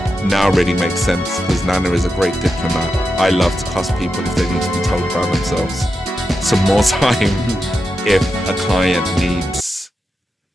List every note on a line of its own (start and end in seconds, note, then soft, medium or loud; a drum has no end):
0.00 0.27 F#3 medium
0.00 0.27 A3 medium
0.00 0.27 C#4 medium
0.00 0.27 F#4 medium
0.00 1.94 F#5 medium
0.06 0.14 F#1 loud
0.06 1.96 A4 medium
0.06 1.96 C#5 medium
0.06 1.96 C#6 medium
0.06 kick loud
0.06 closed hi-hat medium
0.18 0.26 F#1 medium
0.18 closed hi-hat soft
0.30 0.46 F#3 medium
0.30 0.46 A3 medium
0.30 0.46 C#4 medium
0.30 0.46 F#4 loud
0.30 closed hi-hat loud
0.42 0.50 F#1 medium
0.42 closed hi-hat medium
0.53 0.62 F#2 loud
0.53 kick loud
0.53 snare loud
0.53 closed hi-hat medium
0.65 0.75 F#2 medium
0.65 0.99 F#3 medium
0.65 0.99 A3 medium
0.65 0.99 C#4 medium
0.65 0.99 F#4 loud
0.65 closed hi-hat soft
0.78 0.87 F#2 loud
0.78 closed hi-hat loud
0.90 0.98 F#2 medium
0.90 closed hi-hat medium
1.01 1.10 F#1 loud
1.01 1.23 F#3 medium
1.01 1.23 A3 medium
1.01 1.23 C#4 medium
1.01 1.23 F#4 loud
1.01 kick loud
1.01 closed hi-hat medium
1.14 1.22 F#1 medium
1.14 closed hi-hat soft
1.25 1.42 F#3 loud
1.25 1.42 A3 medium
1.25 1.42 C#4 medium
1.25 1.42 E4 loud
1.25 closed hi-hat loud
1.37 1.47 F#2 medium
1.37 closed hi-hat medium
1.49 1.58 C#2 loud
1.49 1.83 F#3 medium
1.49 1.83 A3 medium
1.49 1.83 C#4 medium
1.49 1.83 F#4 medium
1.49 kick loud
1.49 snare loud
1.49 closed hi-hat medium
1.62 1.71 C#2 medium
1.62 closed hi-hat soft
1.73 1.82 C#2 loud
1.73 closed hi-hat loud
1.85 1.94 C#2 medium
1.85 2.19 G3 medium
1.85 2.19 B3 medium
1.85 2.19 E4 medium
1.85 2.19 F#4 medium
1.85 closed hi-hat medium
1.97 2.06 E1 loud
1.97 3.88 G3 medium
1.97 3.88 E5 medium
1.97 3.88 F#5 medium
1.97 3.88 B5 medium
1.97 kick loud
1.97 closed hi-hat medium
2.09 2.18 E1 medium
2.09 closed hi-hat soft
2.21 2.38 G3 medium
2.21 2.38 B3 medium
2.21 2.38 E4 medium
2.21 2.38 F#4 loud
2.21 closed hi-hat loud
2.33 2.42 E1 medium
2.33 closed hi-hat medium
2.45 2.54 E1 loud
2.45 kick loud
2.45 snare loud
2.45 closed hi-hat medium
2.57 2.67 E2 medium
2.57 2.91 G3 medium
2.57 2.91 B3 medium
2.57 2.91 E4 medium
2.57 2.91 F#4 loud
2.57 closed hi-hat soft
2.70 2.79 E1 loud
2.70 snare medium
2.70 closed hi-hat medium
2.81 2.91 E1 medium
2.81 closed hi-hat medium
2.93 3.02 E1 loud
2.93 3.15 G3 medium
2.93 3.15 B3 medium
2.93 3.15 E4 medium
2.93 3.15 F#4 loud
2.93 kick loud
2.93 closed hi-hat medium
3.05 3.15 E1 medium
3.05 closed hi-hat soft
3.17 3.34 G3 loud
3.17 3.34 B3 medium
3.17 3.34 E4 medium
3.17 3.34 F#4 loud
3.17 closed hi-hat medium
3.29 3.38 E2 medium
3.29 closed hi-hat medium
3.41 3.50 E1 loud
3.41 3.75 G3 medium
3.41 3.75 B3 medium
3.41 3.75 E4 medium
3.41 3.75 F#4 medium
3.41 kick loud
3.41 snare loud
3.41 closed hi-hat medium
3.54 3.62 E1 medium
3.54 closed hi-hat soft
3.66 3.74 E1 medium
3.66 closed hi-hat medium
3.77 3.86 E1 medium
3.77 4.11 F#3 medium
3.77 4.11 A3 medium
3.77 4.11 C4 medium
3.77 4.11 F#4 medium
3.77 closed hi-hat medium
3.89 3.98 F#1 medium
3.89 5.79 A4 medium
3.89 5.79 C5 medium
3.89 7.69 F#5 medium
3.89 5.79 C6 medium
3.89 kick loud
3.89 closed hi-hat medium
4.02 4.10 F#1 medium
4.02 closed hi-hat soft
4.13 4.30 F#3 medium
4.13 4.30 A3 medium
4.13 4.30 C4 medium
4.13 4.30 F#4 loud
4.13 closed hi-hat medium
4.25 4.34 F#1 medium
4.25 closed hi-hat medium
4.37 4.46 F#2 loud
4.37 kick loud
4.37 snare loud
4.37 closed hi-hat medium
4.49 4.58 F#2 medium
4.49 4.83 F#3 medium
4.49 4.83 A3 medium
4.49 4.83 C4 medium
4.49 4.83 F#4 loud
4.49 closed hi-hat soft
4.61 4.70 F#2 medium
4.61 closed hi-hat medium
4.73 4.82 F#2 medium
4.73 closed hi-hat medium
4.85 4.94 F#1 loud
4.85 5.07 F#3 medium
4.85 5.07 A3 medium
4.85 5.07 C4 medium
4.85 5.07 F#4 loud
4.85 kick loud
4.85 closed hi-hat medium
4.97 5.06 F#1 medium
4.97 closed hi-hat soft
5.09 5.43 F#3 medium
5.09 5.43 A3 medium
5.09 5.43 C4 medium
5.09 5.43 E4 medium
5.09 closed hi-hat loud
5.22 5.30 F#2 medium
5.22 closed hi-hat medium
5.33 5.42 C2 loud
5.33 kick loud
5.33 snare loud
5.33 closed hi-hat medium
5.45 5.54 C2 medium
5.45 5.72 F#3 medium
5.45 5.72 A3 medium
5.45 5.72 C4 medium
5.45 5.72 E4 loud
5.45 closed hi-hat soft
5.57 5.66 C2 medium
5.57 closed hi-hat loud
5.69 5.78 C2 medium
5.69 closed hi-hat medium
5.80 5.90 E1 medium
5.80 7.72 G3 medium
5.80 7.71 E5 medium
5.80 7.71 B5 medium
5.80 kick loud
5.80 closed hi-hat medium
5.80 tambourine soft
5.93 6.02 E1 medium
5.93 closed hi-hat soft
5.93 tambourine soft
6.05 6.22 G3 medium
6.05 6.22 B3 medium
6.05 6.22 E4 medium
6.05 6.22 F#4 medium
6.05 closed hi-hat loud
6.17 6.26 E1 medium
6.17 closed hi-hat medium
6.17 tambourine medium
6.29 6.38 E1 loud
6.29 kick loud
6.29 snare loud
6.29 closed hi-hat medium
6.29 tambourine soft
6.41 6.50 E2 medium
6.41 6.75 G3 medium
6.41 6.75 B3 medium
6.41 6.75 E4 medium
6.41 6.75 F#4 loud
6.41 closed hi-hat soft
6.41 tambourine soft
6.54 6.62 E1 medium
6.54 snare medium
6.54 closed hi-hat loud
6.65 6.74 E1 medium
6.65 closed hi-hat medium
6.65 tambourine medium
6.78 6.86 E1 loud
6.78 6.99 G3 medium
6.78 6.99 B3 medium
6.78 6.99 E4 medium
6.78 6.99 F#4 medium
6.78 kick loud
6.78 closed hi-hat medium
6.78 tambourine medium
6.89 6.98 E1 medium
6.89 closed hi-hat soft
6.89 tambourine soft
7.01 7.18 G3 loud
7.01 7.18 B3 medium
7.01 7.18 E4 medium
7.01 7.18 F#4 loud
7.01 closed hi-hat medium
7.13 7.22 E2 medium
7.13 closed hi-hat medium
7.13 tambourine medium
7.25 7.34 E1 loud
7.25 7.59 G3 medium
7.25 7.59 B3 medium
7.25 7.59 E4 medium
7.25 7.59 F#4 medium
7.25 kick loud
7.25 snare loud
7.25 closed hi-hat medium
7.25 tambourine soft
7.38 7.46 E1 medium
7.38 closed hi-hat soft
7.38 tambourine soft
7.49 7.58 E1 medium
7.49 closed hi-hat loud
7.62 7.70 E1 medium
7.62 7.95 F#3 medium
7.62 7.95 A3 medium
7.62 7.95 C#4 medium
7.62 7.95 F#4 medium
7.62 closed hi-hat medium
7.62 tambourine medium
7.73 7.82 F#1 loud
7.73 9.61 A4 medium
7.73 9.61 C#5 medium
7.73 9.61 F#5 medium
7.73 9.61 C#6 medium
7.73 kick loud
7.73 closed hi-hat medium
7.73 tambourine medium
7.85 7.94 F#1 medium
7.85 closed hi-hat soft
7.85 tambourine soft
7.98 8.14 F#3 medium
7.98 8.14 A3 medium
7.98 8.14 C#4 medium
7.98 8.14 F#4 loud
7.98 closed hi-hat medium
8.09 8.18 F#1 medium
8.09 closed hi-hat medium
8.09 tambourine medium
8.21 8.30 F#2 loud
8.21 kick loud
8.21 snare loud
8.21 closed hi-hat medium
8.33 8.42 F#2 medium
8.33 8.67 F#3 medium
8.33 8.67 A3 medium
8.33 8.67 C#4 medium
8.33 8.67 F#4 loud
8.33 closed hi-hat soft
8.33 tambourine soft
8.46 8.54 F#2 medium
8.46 closed hi-hat loud
8.57 8.66 F#2 medium
8.57 closed hi-hat medium
8.57 tambourine medium
8.69 8.78 F#1 loud
8.69 8.91 F#3 medium
8.69 8.91 A3 medium
8.69 8.91 C#4 medium
8.69 8.91 F#4 loud
8.69 kick loud
8.69 closed hi-hat medium
8.69 tambourine medium
8.82 8.90 F#1 medium
8.82 closed hi-hat soft
8.82 tambourine soft
8.93 9.10 F#3 loud
8.93 9.10 A3 medium
8.93 9.10 C#4 medium
8.93 9.10 E4 loud
8.93 closed hi-hat medium
9.05 9.14 F#2 medium
9.05 closed hi-hat medium
9.05 tambourine medium
9.17 9.26 C#2 loud
9.17 9.51 F#3 medium
9.17 9.51 A3 medium
9.17 9.51 C#4 medium
9.17 9.51 F#4 medium
9.17 kick loud
9.17 snare loud
9.17 closed hi-hat medium
9.17 tambourine soft
9.29 9.38 C#2 medium
9.29 closed hi-hat soft
9.29 tambourine soft
9.41 9.50 C#2 medium
9.41 closed hi-hat medium
9.54 9.61 C#2 medium
9.54 9.61 G3 medium
9.54 9.61 B3 medium
9.54 9.61 E4 medium
9.54 9.61 F#4 medium
9.54 closed hi-hat medium
9.54 tambourine medium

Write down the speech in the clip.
now really makes sense because Nana is a great diplomat. I love to cuss people if they need to be told about themselves. Some more time if a client needs